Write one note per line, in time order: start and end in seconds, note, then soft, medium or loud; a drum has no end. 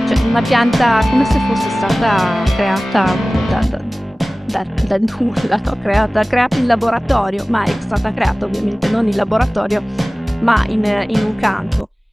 0.00 0.14 C3 medium
0.00 0.16 C3 medium
0.00 0.14 A3 medium
0.16 0.43 C3 medium
0.16 0.43 G3 loud
0.16 kick loud
0.16 closed hi-hat medium
0.30 0.54 A1 medium
0.44 0.71 C3 medium
0.44 0.71 G3 medium
0.44 closed hi-hat medium
0.73 1.01 C3 medium
0.73 1.01 A3 medium
0.73 snare loud
0.73 closed hi-hat medium
0.88 1.23 C2 medium
1.01 1.29 C3 medium
1.01 1.30 A3 medium
1.01 1.86 A5 loud
1.01 kick medium
1.01 closed hi-hat medium
1.30 1.54 C2 loud
1.30 1.58 C3 medium
1.30 1.58 G3 medium
1.30 kick loud
1.30 closed hi-hat medium
1.59 1.89 A2 medium
1.59 1.87 C3 medium
1.59 1.87 G3 medium
1.59 closed hi-hat medium
1.88 2.00 C2 medium
1.88 2.15 C3 medium
1.88 2.15 A3 medium
1.88 2.03 G5 medium
1.88 snare loud
1.88 closed hi-hat medium
2.03 2.26 A1 loud
2.03 2.44 E5 medium
2.18 2.45 C3 medium
2.18 2.45 A3 medium
2.18 closed hi-hat medium
2.46 2.73 C3 medium
2.46 2.73 G3 loud
2.46 2.74 E5 loud
2.46 kick loud
2.46 closed hi-hat medium
2.76 3.02 C3 medium
2.76 3.02 G3 loud
2.76 closed hi-hat medium
3.04 3.27 C2 medium
3.04 3.31 C3 medium
3.04 3.31 A3 loud
3.04 snare medium
3.32 3.56 A1 medium
3.32 3.60 C3 medium
3.32 3.60 A3 medium
3.32 mid tom medium
3.49 floor tom loud
3.62 4.08 G1 medium
3.62 kick medium
3.62 closed hi-hat medium
3.92 closed hi-hat medium
4.20 4.55 G1 medium
4.20 snare medium
4.20 closed hi-hat medium
4.49 closed hi-hat medium
4.63 4.86 E1 medium
4.78 kick medium
4.78 closed hi-hat medium
5.07 5.41 G1 medium
5.07 closed hi-hat medium
5.36 snare loud
5.36 closed hi-hat medium
5.50 5.85 B1 medium
5.65 kick medium
5.65 closed hi-hat soft
5.93 6.40 G1 medium
5.93 kick medium
5.93 closed hi-hat medium
6.23 closed hi-hat soft
6.51 6.86 G1 medium
6.51 snare medium
6.51 closed hi-hat medium
6.81 closed hi-hat medium
6.94 7.18 E1 medium
7.09 kick medium
7.09 closed hi-hat medium
7.38 7.73 G1 medium
7.38 closed hi-hat medium
7.66 snare medium
7.66 closed hi-hat medium
7.81 8.16 B1 medium
7.96 kick medium
7.96 closed hi-hat medium
8.25 8.71 C2 loud
8.25 kick medium
8.25 closed hi-hat medium
8.54 closed hi-hat medium
8.82 9.18 C2 medium
8.82 snare medium
8.82 closed hi-hat medium
9.12 closed hi-hat medium
9.27 9.50 A1 medium
9.41 kick medium
9.41 closed hi-hat medium
9.69 10.04 C2 medium
9.69 closed hi-hat medium
9.98 snare medium
9.98 closed hi-hat medium
10.14 10.49 E2 medium
10.27 kick medium
10.27 closed hi-hat medium
10.57 11.03 C2 loud
10.57 kick medium
10.57 closed hi-hat medium
10.85 closed hi-hat medium
11.14 11.49 C2 medium
11.14 snare medium
11.14 closed hi-hat medium
11.43 closed hi-hat medium
11.57 11.81 A1 medium
11.72 kick medium
11.72 closed hi-hat medium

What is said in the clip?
Cioè, una pianta come se fosse stata creata da, da, da, da nulla, no? creata, creata, in laboratorio, ma è stata creata ovviamente non in laboratorio, ma in, in un campo.